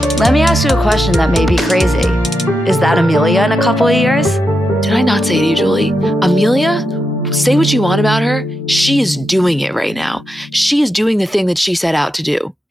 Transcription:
0.00 0.22 D2 loud
0.00 0.68 D3 medium
0.00 0.72 D3 medium
0.00 0.25 F3 medium
0.00 0.24 A3 medium
0.00 0.03 D4 loud
0.00 0.68 D4 medium
0.00 0.69 D4 medium
0.00 0.68 A4 medium
0.00 0.20 C#5 medium
0.00 0.69 D5 medium
0.00 2.44 F5 medium
0.00 closed hi-hat medium
0.10 closed hi-hat medium
0.18 closed hi-hat medium
0.25 0.60 D2 loud
0.25 0.69 A3 medium
0.25 0.67 D5 medium
0.25 closed hi-hat medium
0.47 0.69 F3 medium
0.47 closed hi-hat medium
0.59 0.69 A2 loud
0.69 1.12 A#1 loud
0.69 1.81 A#2 medium
0.69 2.45 A#3 medium
0.69 0.86 F4 loud
0.69 2.45 F4 medium
0.69 2.45 D5 medium
0.69 closed hi-hat medium
0.92 2.03 D3 medium
0.92 1.08 A4 medium
0.92 closed hi-hat medium
1.14 1.35 A#1 loud
1.14 2.02 F3 medium
1.14 1.31 A#4 medium
1.14 closed hi-hat medium
1.36 1.57 A#1 loud
1.36 1.79 A#3 loud
1.36 1.78 A4 medium
1.36 closed hi-hat medium
1.48 kick medium
1.58 2.47 D4 medium
1.58 snare loud
1.58 closed hi-hat medium
1.70 closed hi-hat medium
1.80 2.02 A#1 loud
1.80 2.47 A#3 medium
1.80 1.97 A#4 medium
1.80 closed hi-hat medium
2.03 2.24 A#1 loud
2.03 2.47 F3 loud
2.03 2.44 A#4 medium
2.03 closed hi-hat medium
2.25 2.47 D3 medium
2.25 closed hi-hat medium
2.32 closed hi-hat medium
2.40 closed hi-hat medium
2.47 3.58 A2 medium
2.47 4.23 A3 medium
2.47 2.64 G4 loud
2.47 4.23 A4 medium
2.47 4.23 C#5 medium
2.47 4.23 E5 medium
2.69 3.81 C#3 medium
2.69 2.86 A4 medium
2.92 3.79 E3 medium
2.92 3.08 A#4 medium
3.14 3.57 A3 loud
3.14 3.56 A4 medium
3.36 4.25 C#4 medium
3.58 4.25 A3 medium
3.58 3.75 C#5 medium
3.80 4.25 E3 medium
3.80 4.22 E5 medium
4.03 4.25 C#3 medium
4.25 5.36 G2 medium
4.25 6.01 G3 medium
4.25 6.01 A#3 medium
4.25 4.42 G4 loud
4.25 6.01 G4 medium
4.25 6.01 D5 medium
4.47 5.58 D3 medium
4.47 4.64 A4 medium
4.69 5.57 G3 medium
4.69 4.86 A#4 medium
4.92 5.35 A#3 loud
4.92 5.33 A4 medium
5.14 6.03 D4 medium
5.36 6.03 A#3 medium
5.36 5.53 A#4 medium
5.58 6.03 G3 medium
5.58 6.00 A#4 medium
5.81 5.95 D3 medium
5.97 9.60 D3 medium
5.97 9.64 F3 medium
6.03 9.66 D3 medium
6.03 9.68 A3 medium
6.03 9.66 D4 medium
6.03 9.66 F4 medium
6.03 7.32 A4 medium
6.03 9.66 A4 medium
6.09 9.72 D4 medium

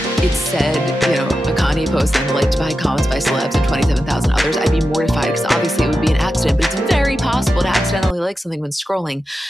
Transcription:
0.00 3.78 C3 medium
0.00 3.78 G3 medium
0.00 8.11 A#3 medium
0.00 0.48 A#3 medium
0.00 6.03 F4 medium
0.00 0.48 F4 medium
0.00 0.19 A#4 loud
0.00 closed hi-hat medium
0.00 downlifter medium
0.04 0.48 G4 medium
0.04 0.49 C5 medium
0.18 0.36 D2 medium
0.18 0.48 C5 loud
0.18 kick medium
0.18 closed hi-hat medium
0.32 closed hi-hat soft
0.46 0.76 D5 loud
0.46 closed hi-hat medium
0.60 0.69 C2 medium
0.60 closed hi-hat medium
0.74 0.92 C3 loud
0.74 0.92 A#3 medium
0.74 0.92 F4 medium
0.74 0.92 G4 medium
0.74 1.32 C5 loud
0.74 0.92 C5 medium
0.74 closed hi-hat medium
0.88 closed hi-hat soft
1.02 1.11 C3 loud
1.02 1.20 A#3 medium
1.02 1.20 F4 medium
1.02 1.20 G4 medium
1.02 1.20 C5 medium
1.02 clap loud
1.02 closed hi-hat medium
1.16 closed hi-hat medium
1.30 1.39 C2 medium
1.30 1.92 A#3 medium
1.30 1.92 F4 medium
1.30 1.92 G4 medium
1.30 1.60 A#4 medium
1.30 1.93 C5 medium
1.30 closed hi-hat medium
1.44 1.53 A#1 medium
1.44 closed hi-hat soft
1.58 1.77 C2 loud
1.58 2.14 C5 loud
1.58 kick loud
1.58 closed hi-hat medium
1.72 closed hi-hat medium
1.86 2.05 C2 loud
1.86 closed hi-hat medium
2.00 kick medium
2.00 closed hi-hat soft
2.14 2.95 C5 medium
2.14 clap loud
2.14 closed hi-hat loud
2.28 2.73 A#3 medium
2.28 2.73 F4 medium
2.28 2.73 G4 medium
2.28 2.73 C5 medium
2.28 closed hi-hat medium
2.42 2.61 D2 medium
2.42 kick medium
2.42 closed hi-hat medium
2.56 closed hi-hat soft
2.70 closed hi-hat medium
2.84 2.94 C2 medium
2.84 closed hi-hat medium
2.98 3.17 C3 loud
2.98 3.16 A#3 loud
2.98 3.16 F4 medium
2.98 3.16 G4 medium
2.98 3.16 C5 loud
2.98 kick medium
2.98 closed hi-hat medium
3.12 closed hi-hat soft
3.26 3.36 C3 loud
3.26 3.44 A#3 medium
3.26 3.44 F4 medium
3.26 3.44 G4 medium
3.26 3.44 C5 medium
3.26 clap loud
3.26 closed hi-hat medium
3.40 closed hi-hat medium
3.54 3.64 C2 medium
3.54 3.82 A#3 loud
3.54 3.82 F4 loud
3.54 3.82 G4 medium
3.54 3.83 C5 loud
3.54 kick loud
3.54 closed hi-hat medium
3.68 3.78 A1 medium
3.68 closed hi-hat soft
3.82 4.01 A#1 loud
3.82 8.11 G3 medium
3.82 kick loud
3.82 closed hi-hat medium
3.96 closed hi-hat medium
4.10 4.29 A#1 loud
4.10 closed hi-hat medium
4.24 kick medium
4.24 closed hi-hat medium
4.39 4.91 A#4 loud
4.39 clap loud
4.39 closed hi-hat loud
4.52 4.97 A#3 medium
4.52 4.97 F4 medium
4.52 4.97 G4 medium
4.52 4.97 D5 medium
4.52 closed hi-hat medium
4.66 4.85 C2 medium
4.66 kick medium
4.66 closed hi-hat medium
4.81 closed hi-hat soft
4.95 5.24 D5 loud
4.95 closed hi-hat medium
5.08 5.18 A#1 medium
5.08 closed hi-hat medium
5.22 5.41 A#2 loud
5.22 5.40 A#3 medium
5.22 5.40 F4 medium
5.22 5.40 G4 medium
5.22 5.80 C5 loud
5.22 5.41 D5 loud
5.22 closed hi-hat medium
5.36 closed hi-hat soft
5.50 5.60 A#2 loud
5.50 5.68 A#3 medium
5.50 5.68 F4 medium
5.50 5.69 G4 medium
5.50 5.69 D5 medium
5.50 clap loud
5.50 closed hi-hat medium
5.65 closed hi-hat medium
5.78 5.88 A#1 medium
5.78 6.41 A#3 medium
5.78 6.41 F4 medium
5.78 6.41 G4 medium
5.78 6.08 A#4 medium
5.78 6.41 D5 loud
5.78 closed hi-hat medium
5.93 6.02 A1 medium
5.93 closed hi-hat soft
6.06 6.25 A#1 loud
6.06 6.62 C5 loud
6.06 8.11 E5 medium
6.06 kick loud
6.06 closed hi-hat medium
6.21 closed hi-hat medium
6.35 6.53 A#1 loud
6.35 closed hi-hat medium
6.49 kick medium
6.49 closed hi-hat medium
6.63 7.43 C5 medium
6.63 clap loud
6.63 closed hi-hat loud
6.77 7.21 A#3 medium
6.77 7.21 F4 medium
6.77 7.21 G4 medium
6.77 7.21 A4 medium
6.77 closed hi-hat medium
6.91 7.09 C2 medium
6.91 kick medium
6.91 closed hi-hat medium
7.05 closed hi-hat soft
7.19 7.28 A#1 medium
7.19 closed hi-hat medium
7.33 7.42 C2 medium
7.33 closed hi-hat medium
7.46 7.64 A#3 loud
7.46 7.65 F4 medium
7.46 7.65 G4 medium
7.46 7.65 D5 loud
7.46 kick medium
7.46 closed hi-hat medium
7.61 7.70 C2 medium
7.61 closed hi-hat soft
7.75 7.93 A#1 loud
7.75 7.93 A#3 medium
7.75 7.93 F4 medium
7.75 7.93 G4 medium
7.75 7.93 D5 medium
7.75 clap loud
7.75 closed hi-hat medium
7.89 closed hi-hat medium
8.02 8.11 C2 medium
8.02 8.11 A#3 loud
8.02 8.11 F4 medium
8.02 8.11 G4 medium
8.02 8.11 D5 loud
8.02 kick loud
8.02 closed hi-hat medium

